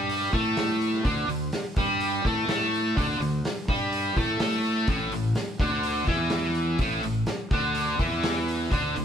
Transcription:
Already playing: fingered electric bass G2, distorted electric guitar G3 G4
0.10 open hi-hat
0.33 fingered electric bass A2, distorted electric guitar A3 A4, kick, open hi-hat
0.57 snare, open hi-hat
0.81 open hi-hat
0.93 snare
1.05 fingered electric bass D2, distorted electric guitar D3 D4, kick, open hi-hat
1.28 fingered electric bass D2, distorted electric guitar D3, open hi-hat
1.52 snare, open hi-hat
1.76 fingered electric bass G2, distorted electric guitar G3 G4, kick, open hi-hat
2.00 open hi-hat
2.24 fingered electric bass A2, distorted electric guitar A3 A4, kick, open hi-hat
2.48 fingered electric bass A2, distorted electric guitar A3 A4, snare, open hi-hat
2.74 open hi-hat
2.96 fingered electric bass D2, distorted electric guitar D3 D4, kick, open hi-hat
3.20 fingered electric bass D2, distorted electric guitar D3, open hi-hat
3.45 snare, open hi-hat
3.68 fingered electric bass G2, distorted electric guitar G3 G4, kick, open hi-hat
3.93 open hi-hat
4.16 fingered electric bass A2, distorted electric guitar A3 A4, kick, open hi-hat
4.40 fingered electric bass A2, distorted electric guitar A3 A4, snare, open hi-hat
4.64 open hi-hat
4.87 fingered electric bass A1, distorted electric guitar A2 A3, kick, open hi-hat
5.12 fingered electric bass A1, distorted electric guitar A2, open hi-hat
5.35 snare, open hi-hat
5.60 fingered electric bass D2, distorted electric guitar D3 D4, kick, open hi-hat
5.83 open hi-hat
6.07 fingered electric bass E2, distorted electric guitar E3 E4, kick, open hi-hat
6.30 snare, open hi-hat
6.55 open hi-hat
6.79 fingered electric bass A1, distorted electric guitar A2 A3, kick, open hi-hat
7.03 fingered electric bass A1, distorted electric guitar A2, open hi-hat
7.26 snare, open hi-hat
7.51 fingered electric bass D2, distorted electric guitar D3 D4, kick, open hi-hat
7.75 open hi-hat
7.99 fingered electric bass E2, distorted electric guitar E3 E4, kick, open hi-hat
8.23 snare, open hi-hat
8.48 open hi-hat
8.71 fingered electric bass D2, distorted electric guitar D3 D4, kick, open hi-hat
8.96 fingered electric bass D2, distorted electric guitar D3, open hi-hat

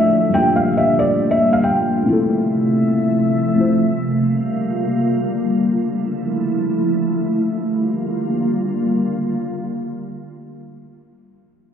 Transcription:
Already playing: ambient pad D3 F3 A3 E5, synth keys A3 D4 E4 F4 A4, felt piano E5
0.29 synth keys G3 A#3
0.34 ambient pad G3 A#3 F4, synth keys D4 F4, felt piano G5
0.40 synth keys G4
0.56 felt piano F5
0.77 felt piano E5
0.99 felt piano D5
1.31 felt piano E5
1.53 felt piano F5
1.64 felt piano G5
2.02 synth keys A3 C4
2.07 ambient pad C3 F3 A3 E5, synth keys E4 F4
2.12 synth keys A4
3.55 synth keys A3 C4 E4 F4
3.60 synth keys C5
3.79 ambient pad D3 G3 A#3 F4
5.52 ambient pad F3 A3 E4
7.25 ambient pad D3 G3 A#3 F4

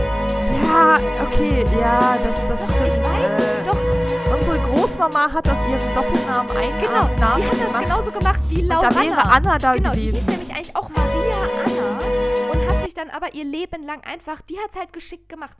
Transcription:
Already playing: sub bass G#1, string section G#3 B3 D#4 B4, vibraphone C#5
0.29 closed hi-hat
0.62 vibraphone B4, snare, clap, closed hi-hat
0.97 sub bass F#1, string section G#3 B3 D#4 B4, vibraphone B4, closed hi-hat
1.32 closed hi-hat
1.51 kick
1.66 sub bass G#1, string section G#3 B3 D#4 B4, vibraphone D#5, kick, closed hi-hat
2.01 snare, clap, closed hi-hat
2.35 sub bass G#1, closed hi-hat
2.68 sub bass C#2, string section E3 C#4 D#4 B4, vibraphone C#5, kick, closed hi-hat
3.01 string section E3 C#4 D#4 B4, closed hi-hat
3.38 vibraphone B4, snare, clap, closed hi-hat
3.72 sub bass B1, string section E3 C#4 D#4 B4, vibraphone B4, kick, closed hi-hat
3.92 kick
4.08 closed hi-hat
4.26 kick
4.41 sub bass B1, vibraphone C#5, kick, closed hi-hat
4.76 snare, clap, closed hi-hat
5.12 closed hi-hat
5.45 sub bass G#1, string section G#3 B3 D#4 B4, kick, closed hi-hat
5.80 closed hi-hat
6.14 snare, clap, closed hi-hat
6.48 sub bass F#1, string section G#3 B3 D#4 B4, open hi-hat
6.84 closed hi-hat
7.02 kick
7.18 sub bass G#1, string section G#3 B3 D#4 B4, kick, closed hi-hat
7.52 snare, clap, closed hi-hat
7.87 sub bass G#1, closed hi-hat
8.21 sub bass C#2, kick, closed hi-hat
8.56 kick, closed hi-hat
8.90 snare, clap, closed hi-hat
9.24 sub bass B1, kick, closed hi-hat
9.44 kick
9.60 closed hi-hat
9.78 kick
9.94 sub bass B1, kick, closed hi-hat
10.13 snare
10.28 snare, clap, closed hi-hat
10.64 closed hi-hat
10.97 sub bass G#1, string section G#3 B3 D#4 B4, vibraphone C#5, kick, closed hi-hat
11.32 closed hi-hat
11.65 vibraphone B4, snare, clap, closed hi-hat
12.00 sub bass F#1, string section G#3 B3 D#4 B4, vibraphone B4, closed hi-hat
12.36 closed hi-hat
12.54 kick
12.69 sub bass G#1, string section G#3 B3 D#4 B4, vibraphone D#5, kick, closed hi-hat

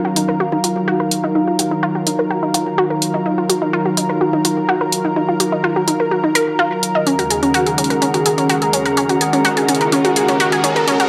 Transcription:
Already playing: analog synth pad D#3 F#3 F4 A#4, ambient pad F#3 C#4 D#4 F5 A#5
0.05 synth arpeggio sound F#4
0.16 synth arpeggio sound D#4, closed hi-hat, low conga
0.29 synth arpeggio sound A#4
0.40 synth arpeggio sound F#4
0.52 synth arpeggio sound D#4, low conga
0.64 synth arpeggio sound F4, closed hi-hat
0.76 low conga
0.88 synth arpeggio sound F#4
1.00 synth arpeggio sound A#4
1.11 closed hi-hat
1.24 synth arpeggio sound D#4
1.35 synth arpeggio sound D#4
1.48 synth arpeggio sound F4
1.59 synth arpeggio sound F#4, closed hi-hat
1.71 synth arpeggio sound D#4
1.83 synth arpeggio sound F4
1.95 synth arpeggio sound F#4
2.07 synth arpeggio sound D#4, closed hi-hat
2.19 synth arpeggio sound A#4
2.31 synth arpeggio sound F#4
2.43 synth arpeggio sound D#4
2.54 synth arpeggio sound F4, closed hi-hat
2.67 low conga
2.78 synth arpeggio sound F#4
2.90 synth arpeggio sound A#4
3.02 closed hi-hat, low conga
3.14 synth arpeggio sound D#4
3.26 synth arpeggio sound D#4
3.38 synth arpeggio sound F4
3.50 synth arpeggio sound F#4, closed hi-hat
3.62 synth arpeggio sound D#4
3.73 synth arpeggio sound F4
3.86 synth arpeggio sound F#4
3.97 synth arpeggio sound D#4, closed hi-hat, low conga
4.09 synth arpeggio sound A#4
4.21 synth arpeggio sound F#4
4.33 synth arpeggio sound D#4, low conga
4.45 synth arpeggio sound F4, closed hi-hat
4.57 low conga
4.69 synth arpeggio sound F#4
4.81 synth arpeggio sound A#4
4.92 closed hi-hat
5.05 synth arpeggio sound D#4
5.16 synth arpeggio sound D#4
5.29 synth arpeggio sound F4
5.40 synth arpeggio sound F#4, closed hi-hat
5.52 synth arpeggio sound D#4
5.64 synth arpeggio sound F4
5.76 synth arpeggio sound F#4
5.88 synth arpeggio sound D#4, closed hi-hat, low conga
6.00 synth arpeggio sound A#4
6.11 synth arpeggio sound F#4
6.24 synth arpeggio sound D#4
6.35 synth arpeggio sound A#4, closed hi-hat
6.47 low conga
6.59 synth arpeggio sound F4
6.83 closed hi-hat, low conga
6.95 synth arpeggio sound D#5
7.07 analog synth pad D#2 C#3 G#3 F#4, ambient pad D#3, synth arpeggio sound C#4, closed hi-hat, riser
7.19 synth arpeggio sound F#4, closed hi-hat
7.30 ambient pad C#4, synth arpeggio sound G#4, closed hi-hat
7.43 synth arpeggio sound C#4, closed hi-hat
7.49 ambient pad A#5
7.54 synth arpeggio sound F#4, ambient pad G#4, closed hi-hat
7.66 synth arpeggio sound G#4, closed hi-hat
7.78 synth arpeggio sound C#4, closed hi-hat, low conga
7.84 ambient pad F#5, closed hi-hat
7.90 synth arpeggio sound A#4, closed hi-hat
8.02 synth arpeggio sound C#4, closed hi-hat
8.14 synth arpeggio sound F#4, closed hi-hat, low conga
8.26 synth arpeggio sound G#4, closed hi-hat
8.38 synth arpeggio sound C#4, closed hi-hat, low conga
8.49 synth arpeggio sound F#4, closed hi-hat
8.62 synth arpeggio sound G#4, closed hi-hat
8.73 synth arpeggio sound C#4, closed hi-hat
8.86 synth arpeggio sound A#4, closed hi-hat
8.97 synth arpeggio sound C#4, closed hi-hat
9.09 synth arpeggio sound F#4, closed hi-hat
9.21 synth arpeggio sound G#4, closed hi-hat
9.33 synth arpeggio sound C#4, closed hi-hat
9.45 synth arpeggio sound F#4, closed hi-hat
9.57 synth arpeggio sound G#4, closed hi-hat
9.68 synth arpeggio sound C#4, closed hi-hat
9.75 closed hi-hat
9.81 synth arpeggio sound A#4, closed hi-hat
9.92 synth arpeggio sound C#4, closed hi-hat
10.05 synth arpeggio sound F#4, closed hi-hat
10.16 synth arpeggio sound G#4, closed hi-hat
10.28 synth arpeggio sound C#4, closed hi-hat, low conga
10.40 synth arpeggio sound F#4, closed hi-hat
10.52 synth arpeggio sound G#4, closed hi-hat
10.64 synth arpeggio sound C#4, closed hi-hat, low conga
10.76 synth arpeggio sound A#4, closed hi-hat
10.88 synth arpeggio sound C#4, closed hi-hat
11.00 synth arpeggio sound F#4, closed hi-hat

